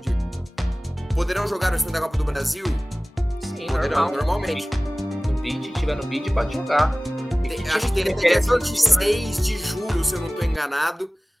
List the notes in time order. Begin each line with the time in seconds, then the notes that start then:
0.06 F2 A#3 C4 F4 A#4, kick, closed hi-hat, cabasa
0.20 closed hi-hat, cabasa
0.33 F1, closed hi-hat, cabasa
0.46 closed hi-hat, cabasa
0.58 F2 A#3 C4 F4 A#4, kick, clap, closed hi-hat, cabasa
0.72 closed hi-hat, cabasa
0.84 F1, closed hi-hat, cabasa
0.97 A3 D4 F#4 A4, closed hi-hat, cabasa
1.10 D2, kick, closed hi-hat, cabasa
1.24 closed hi-hat, cabasa
1.36 A1 A3 D4 F#4 A4, closed hi-hat, cabasa
1.49 closed hi-hat, cabasa
1.62 D2, kick, clap, closed hi-hat, cabasa
1.75 A3 D4 F#4 A4, closed hi-hat, cabasa
1.88 A1, closed hi-hat, cabasa
2.01 closed hi-hat, cabasa
2.14 D2 A3 D4 F#4 A4, kick, closed hi-hat, cabasa
2.27 closed hi-hat, cabasa
2.40 A1, closed hi-hat, cabasa
2.53 closed hi-hat, cabasa
2.65 D2 A3 D4 F#4 A4, kick, clap, closed hi-hat, cabasa
2.79 closed hi-hat, cabasa
2.91 A1, closed hi-hat, cabasa
3.05 closed hi-hat, cabasa
3.17 G1 F4 G4 F5 A#5 D6, kick, closed hi-hat, cabasa
3.30 closed hi-hat, cabasa
3.43 G2 A#3 D4 F4 G4, closed hi-hat, cabasa
3.56 closed hi-hat, cabasa
3.69 G1 G4, kick, clap, closed hi-hat, cabasa
3.82 A#3 D4 F4 G4, closed hi-hat, cabasa
3.95 G2, closed hi-hat, cabasa
4.08 D4, closed hi-hat, cabasa
4.20 G1 A#3 D4 F4 G4, kick, closed hi-hat, cabasa
4.34 closed hi-hat, cabasa
4.47 G2 D4, closed hi-hat, cabasa
4.60 closed hi-hat, cabasa
4.72 G1 A#3 D4 F4 G4, kick, clap, closed hi-hat, cabasa
4.85 D4, closed hi-hat, cabasa
4.98 G2, closed hi-hat, cabasa
5.11 A#3 C4 D#4 G4, closed hi-hat, cabasa
5.24 C2 D#4 G4 C5 D#6, kick, closed hi-hat, cabasa
5.37 closed hi-hat, cabasa
5.50 C3 A#3 C4 D#4 G4, closed hi-hat, cabasa
5.63 closed hi-hat, cabasa
5.76 C2 F4, kick, clap, closed hi-hat, cabasa
5.88 A#3 C4 D#4 G4, closed hi-hat, cabasa
6.02 C3, closed hi-hat, cabasa
6.15 D4, closed hi-hat, cabasa
6.27 C2 A#3 C4 D#4 G4, kick, closed hi-hat, cabasa
6.41 closed hi-hat, cabasa
6.54 C3 C4, closed hi-hat, cabasa
6.67 closed hi-hat, cabasa
6.79 C2 A#3 C4 D#4 G4, kick, clap, closed hi-hat, cabasa
6.92 C4, closed hi-hat, cabasa
7.05 C3, closed hi-hat, cabasa
7.18 A#3 C4 F4 A#4, closed hi-hat, cabasa
7.31 F2 F4 C6, kick, closed hi-hat, cabasa
7.44 closed hi-hat, cabasa
7.57 F1 A#3 C4 F4 A#4, closed hi-hat, cabasa
7.70 closed hi-hat, cabasa
7.83 F2 G4, kick, clap, closed hi-hat, cabasa
7.95 A#3 C4 F4 A#4, closed hi-hat, cabasa
8.09 F1, closed hi-hat, cabasa
8.22 D#4, closed hi-hat, cabasa
8.34 F2 A#3 C4 F4 A#4, kick, closed hi-hat, cabasa
8.48 closed hi-hat, cabasa
8.61 F1 D4, closed hi-hat, cabasa
8.74 closed hi-hat, cabasa
8.86 F2 A#3 C4 F4 A#4, kick, clap, closed hi-hat, cabasa
9.00 D4, closed hi-hat, cabasa
9.12 F1, closed hi-hat, cabasa
9.25 A3 D4 F#4 A4, closed hi-hat, cabasa
9.38 D2 F#4 D5 A5 D6, kick, closed hi-hat, cabasa
9.51 closed hi-hat, cabasa
9.63 A1 A3 D4 F#4 A4, closed hi-hat, cabasa
9.77 closed hi-hat, cabasa
9.90 D2 F#4, kick, clap, closed hi-hat, cabasa
10.02 A3 D4 F#4 A4, closed hi-hat, cabasa
10.16 A1, closed hi-hat, cabasa
10.29 A4, closed hi-hat, cabasa
10.41 D2 A3 D4 F#4 A4, kick, closed hi-hat, cabasa